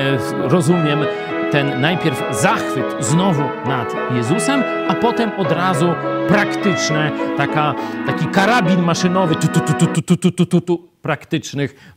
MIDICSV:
0, 0, Header, 1, 5, 480
1, 0, Start_track
1, 0, Tempo, 598205
1, 564, Time_signature, 4, 2, 24, 8
1, 2479, Tempo, 587084
1, 8094, End_track
2, 0, Start_track
2, 0, Title_t, "Violin"
2, 0, Program_c, 0, 40
2, 0, Note_on_c, 0, 73, 57
2, 311, Note_off_c, 0, 73, 0
2, 560, Note_on_c, 0, 76, 65
2, 787, Note_off_c, 0, 76, 0
2, 795, Note_on_c, 0, 75, 68
2, 919, Note_off_c, 0, 75, 0
2, 924, Note_on_c, 0, 78, 58
2, 1038, Note_on_c, 0, 76, 65
2, 1050, Note_off_c, 0, 78, 0
2, 1270, Note_off_c, 0, 76, 0
2, 1275, Note_on_c, 0, 78, 76
2, 1511, Note_on_c, 0, 80, 72
2, 1523, Note_off_c, 0, 78, 0
2, 1750, Note_on_c, 0, 76, 63
2, 1762, Note_off_c, 0, 80, 0
2, 1877, Note_off_c, 0, 76, 0
2, 1881, Note_on_c, 0, 73, 64
2, 1991, Note_on_c, 0, 75, 73
2, 2003, Note_off_c, 0, 73, 0
2, 2231, Note_on_c, 0, 73, 68
2, 2243, Note_off_c, 0, 75, 0
2, 2464, Note_on_c, 0, 71, 77
2, 2476, Note_off_c, 0, 73, 0
2, 2711, Note_off_c, 0, 71, 0
2, 2715, Note_on_c, 0, 69, 66
2, 2780, Note_off_c, 0, 69, 0
2, 2944, Note_on_c, 0, 71, 68
2, 3010, Note_off_c, 0, 71, 0
2, 3187, Note_on_c, 0, 75, 66
2, 3253, Note_off_c, 0, 75, 0
2, 3430, Note_on_c, 0, 76, 82
2, 4145, Note_off_c, 0, 76, 0
2, 4398, Note_on_c, 0, 73, 83
2, 4463, Note_off_c, 0, 73, 0
2, 4637, Note_on_c, 0, 71, 74
2, 4702, Note_off_c, 0, 71, 0
2, 4886, Note_on_c, 0, 73, 74
2, 5119, Note_on_c, 0, 75, 86
2, 5131, Note_off_c, 0, 73, 0
2, 5241, Note_on_c, 0, 78, 82
2, 5254, Note_off_c, 0, 75, 0
2, 5347, Note_off_c, 0, 78, 0
2, 5352, Note_on_c, 0, 76, 77
2, 5588, Note_off_c, 0, 76, 0
2, 5593, Note_on_c, 0, 73, 70
2, 5659, Note_off_c, 0, 73, 0
2, 5829, Note_on_c, 0, 71, 81
2, 5879, Note_off_c, 0, 71, 0
2, 5956, Note_on_c, 0, 68, 68
2, 6066, Note_off_c, 0, 68, 0
2, 6070, Note_on_c, 0, 69, 73
2, 6136, Note_off_c, 0, 69, 0
2, 6305, Note_on_c, 0, 68, 64
2, 6371, Note_off_c, 0, 68, 0
2, 6546, Note_on_c, 0, 66, 75
2, 6612, Note_off_c, 0, 66, 0
2, 6787, Note_on_c, 0, 69, 62
2, 6853, Note_off_c, 0, 69, 0
2, 7025, Note_on_c, 0, 73, 76
2, 7091, Note_off_c, 0, 73, 0
2, 7275, Note_on_c, 0, 75, 67
2, 7984, Note_off_c, 0, 75, 0
2, 8094, End_track
3, 0, Start_track
3, 0, Title_t, "Cello"
3, 0, Program_c, 1, 42
3, 75, Note_on_c, 1, 68, 50
3, 309, Note_off_c, 1, 68, 0
3, 314, Note_on_c, 1, 66, 51
3, 378, Note_off_c, 1, 66, 0
3, 562, Note_on_c, 1, 68, 60
3, 1046, Note_on_c, 1, 64, 49
3, 1058, Note_off_c, 1, 68, 0
3, 1525, Note_on_c, 1, 61, 54
3, 1537, Note_off_c, 1, 64, 0
3, 2006, Note_on_c, 1, 59, 47
3, 2018, Note_off_c, 1, 61, 0
3, 2474, Note_off_c, 1, 59, 0
3, 2479, Note_on_c, 1, 63, 59
3, 2948, Note_off_c, 1, 63, 0
3, 2957, Note_on_c, 1, 66, 54
3, 3428, Note_off_c, 1, 66, 0
3, 3437, Note_on_c, 1, 68, 63
3, 3502, Note_off_c, 1, 68, 0
3, 3679, Note_on_c, 1, 64, 64
3, 3919, Note_on_c, 1, 68, 60
3, 3931, Note_off_c, 1, 64, 0
3, 4155, Note_off_c, 1, 68, 0
3, 4160, Note_on_c, 1, 68, 71
3, 4226, Note_off_c, 1, 68, 0
3, 4396, Note_on_c, 1, 66, 71
3, 4868, Note_off_c, 1, 66, 0
3, 4874, Note_on_c, 1, 64, 58
3, 5815, Note_off_c, 1, 64, 0
3, 5837, Note_on_c, 1, 61, 60
3, 6312, Note_on_c, 1, 63, 71
3, 6324, Note_off_c, 1, 61, 0
3, 6783, Note_off_c, 1, 63, 0
3, 6788, Note_on_c, 1, 66, 65
3, 7264, Note_off_c, 1, 66, 0
3, 7275, Note_on_c, 1, 66, 58
3, 7341, Note_off_c, 1, 66, 0
3, 7516, Note_on_c, 1, 68, 62
3, 7582, Note_off_c, 1, 68, 0
3, 7753, Note_on_c, 1, 66, 64
3, 7998, Note_on_c, 1, 63, 62
3, 8010, Note_off_c, 1, 66, 0
3, 8094, Note_off_c, 1, 63, 0
3, 8094, End_track
4, 0, Start_track
4, 0, Title_t, "Grand piano"
4, 0, Program_c, 2, 0
4, 0, Control_c, 2, 64, 127
4, 0, Note_on_c, 2, 37, 42
4, 0, Note_on_c, 2, 56, 33
4, 0, Note_on_c, 2, 73, 33
4, 69, Note_on_c, 2, 64, 29
4, 75, Note_off_c, 2, 73, 0
4, 75, Note_on_c, 2, 73, 38
4, 291, Note_off_c, 2, 64, 0
4, 294, Note_off_c, 2, 73, 0
4, 314, Note_off_c, 2, 56, 0
4, 314, Note_on_c, 2, 56, 33
4, 320, Note_on_c, 2, 73, 36
4, 531, Note_off_c, 2, 37, 0
4, 536, Note_off_c, 2, 56, 0
4, 539, Note_off_c, 2, 73, 0
4, 564, Note_on_c, 2, 40, 50
4, 577, Control_c, 2, 64, 0
4, 727, Control_c, 2, 64, 127
4, 804, Note_on_c, 2, 56, 36
4, 810, Note_on_c, 2, 71, 34
4, 1022, Note_off_c, 2, 56, 0
4, 1025, Note_off_c, 2, 71, 0
4, 1045, Note_on_c, 2, 64, 38
4, 1051, Note_on_c, 2, 71, 39
4, 1262, Note_off_c, 2, 64, 0
4, 1265, Note_off_c, 2, 71, 0
4, 1291, Note_on_c, 2, 56, 33
4, 1292, Note_on_c, 2, 71, 43
4, 1499, Note_off_c, 2, 40, 0
4, 1505, Note_off_c, 2, 56, 0
4, 1506, Note_off_c, 2, 71, 0
4, 1529, Note_on_c, 2, 47, 39
4, 1759, Note_on_c, 2, 56, 36
4, 1763, Note_on_c, 2, 71, 38
4, 1910, Note_off_c, 2, 47, 0
4, 1976, Note_off_c, 2, 56, 0
4, 1978, Note_off_c, 2, 71, 0
4, 2004, Note_on_c, 2, 64, 37
4, 2005, Note_on_c, 2, 71, 35
4, 2218, Note_off_c, 2, 64, 0
4, 2218, Note_off_c, 2, 71, 0
4, 2243, Note_on_c, 2, 56, 37
4, 2246, Note_on_c, 2, 71, 44
4, 2456, Note_off_c, 2, 56, 0
4, 2457, Note_off_c, 2, 71, 0
4, 2472, Note_on_c, 2, 39, 51
4, 2495, Control_c, 2, 64, 0
4, 2648, Control_c, 2, 64, 127
4, 2712, Note_on_c, 2, 57, 37
4, 2714, Note_on_c, 2, 71, 46
4, 2930, Note_off_c, 2, 57, 0
4, 2931, Note_off_c, 2, 71, 0
4, 2952, Note_on_c, 2, 66, 43
4, 2956, Note_on_c, 2, 71, 46
4, 3169, Note_off_c, 2, 66, 0
4, 3171, Note_off_c, 2, 71, 0
4, 3192, Note_on_c, 2, 57, 41
4, 3197, Note_on_c, 2, 71, 45
4, 3406, Note_off_c, 2, 39, 0
4, 3411, Note_off_c, 2, 57, 0
4, 3414, Note_off_c, 2, 71, 0
4, 3436, Note_on_c, 2, 40, 51
4, 3452, Control_c, 2, 64, 0
4, 3599, Control_c, 2, 64, 127
4, 3679, Note_on_c, 2, 56, 42
4, 3684, Note_on_c, 2, 71, 42
4, 3898, Note_off_c, 2, 56, 0
4, 3901, Note_off_c, 2, 71, 0
4, 3923, Note_on_c, 2, 64, 41
4, 3927, Note_on_c, 2, 71, 46
4, 4139, Note_off_c, 2, 64, 0
4, 4141, Note_off_c, 2, 71, 0
4, 4170, Note_on_c, 2, 56, 43
4, 4171, Note_on_c, 2, 71, 49
4, 4372, Note_off_c, 2, 40, 0
4, 4382, Note_off_c, 2, 56, 0
4, 4383, Note_off_c, 2, 71, 0
4, 4401, Note_on_c, 2, 37, 51
4, 4417, Control_c, 2, 64, 0
4, 4565, Control_c, 2, 64, 127
4, 4641, Note_on_c, 2, 56, 39
4, 4641, Note_on_c, 2, 73, 42
4, 4856, Note_off_c, 2, 73, 0
4, 4857, Note_off_c, 2, 56, 0
4, 4881, Note_on_c, 2, 64, 49
4, 4882, Note_on_c, 2, 73, 46
4, 5096, Note_off_c, 2, 64, 0
4, 5097, Note_off_c, 2, 73, 0
4, 5123, Note_on_c, 2, 56, 38
4, 5127, Note_on_c, 2, 73, 47
4, 5331, Note_off_c, 2, 37, 0
4, 5338, Note_off_c, 2, 56, 0
4, 5340, Note_off_c, 2, 73, 0
4, 5359, Note_on_c, 2, 45, 59
4, 5375, Control_c, 2, 64, 0
4, 5527, Control_c, 2, 64, 127
4, 5596, Note_on_c, 2, 57, 44
4, 5599, Note_on_c, 2, 73, 45
4, 5812, Note_off_c, 2, 57, 0
4, 5814, Note_off_c, 2, 73, 0
4, 5834, Note_on_c, 2, 64, 43
4, 5840, Note_on_c, 2, 73, 45
4, 6051, Note_off_c, 2, 64, 0
4, 6055, Note_off_c, 2, 73, 0
4, 6073, Note_on_c, 2, 57, 44
4, 6080, Note_on_c, 2, 73, 47
4, 6287, Note_off_c, 2, 45, 0
4, 6290, Note_off_c, 2, 57, 0
4, 6294, Note_off_c, 2, 73, 0
4, 6318, Note_on_c, 2, 45, 54
4, 6331, Control_c, 2, 64, 0
4, 6471, Control_c, 2, 64, 127
4, 6553, Note_on_c, 2, 54, 37
4, 6557, Note_on_c, 2, 71, 46
4, 6769, Note_off_c, 2, 54, 0
4, 6772, Note_off_c, 2, 71, 0
4, 6791, Note_on_c, 2, 66, 48
4, 6793, Note_on_c, 2, 71, 47
4, 7009, Note_off_c, 2, 66, 0
4, 7010, Note_off_c, 2, 71, 0
4, 7036, Note_on_c, 2, 54, 44
4, 7038, Note_on_c, 2, 71, 43
4, 7249, Note_off_c, 2, 45, 0
4, 7253, Note_off_c, 2, 54, 0
4, 7254, Note_off_c, 2, 71, 0
4, 7266, Note_on_c, 2, 45, 45
4, 7508, Note_on_c, 2, 54, 40
4, 7512, Note_on_c, 2, 71, 40
4, 7728, Note_off_c, 2, 54, 0
4, 7731, Note_off_c, 2, 71, 0
4, 7749, Note_on_c, 2, 66, 38
4, 7752, Note_on_c, 2, 71, 42
4, 7970, Note_off_c, 2, 66, 0
4, 7972, Note_off_c, 2, 71, 0
4, 7995, Note_on_c, 2, 54, 41
4, 7997, Note_on_c, 2, 71, 47
4, 8094, Note_off_c, 2, 45, 0
4, 8094, Note_off_c, 2, 54, 0
4, 8094, Note_off_c, 2, 71, 0
4, 8094, End_track
5, 0, Start_track
5, 0, Title_t, "Viola"
5, 0, Program_c, 3, 41
5, 0, Note_on_c, 3, 64, 43
5, 560, Note_off_c, 3, 64, 0
5, 563, Note_on_c, 3, 68, 46
5, 1034, Note_off_c, 3, 68, 0
5, 1039, Note_on_c, 3, 68, 52
5, 1514, Note_off_c, 3, 68, 0
5, 1526, Note_on_c, 3, 68, 51
5, 2469, Note_on_c, 3, 69, 57
5, 2481, Note_off_c, 3, 68, 0
5, 2949, Note_off_c, 3, 69, 0
5, 2954, Note_on_c, 3, 69, 56
5, 3431, Note_on_c, 3, 68, 55
5, 3443, Note_off_c, 3, 69, 0
5, 4397, Note_off_c, 3, 68, 0
5, 4402, Note_on_c, 3, 64, 54
5, 4871, Note_off_c, 3, 64, 0
5, 4879, Note_on_c, 3, 64, 55
5, 5122, Note_on_c, 3, 63, 52
5, 5134, Note_off_c, 3, 64, 0
5, 5355, Note_on_c, 3, 61, 55
5, 5367, Note_off_c, 3, 63, 0
5, 6308, Note_off_c, 3, 61, 0
5, 6313, Note_on_c, 3, 59, 61
5, 6783, Note_off_c, 3, 59, 0
5, 6794, Note_on_c, 3, 59, 55
5, 7267, Note_off_c, 3, 59, 0
5, 7275, Note_on_c, 3, 59, 56
5, 8094, Note_off_c, 3, 59, 0
5, 8094, End_track
0, 0, End_of_file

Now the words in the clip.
rozumiem ten najpierw zachwyt znowu nad Jezusem, a potem od razu praktyczne, taka, taki karabin maszynowy, tu, tu, tu, tu, tu, tu, tu, tu, tu, praktycznych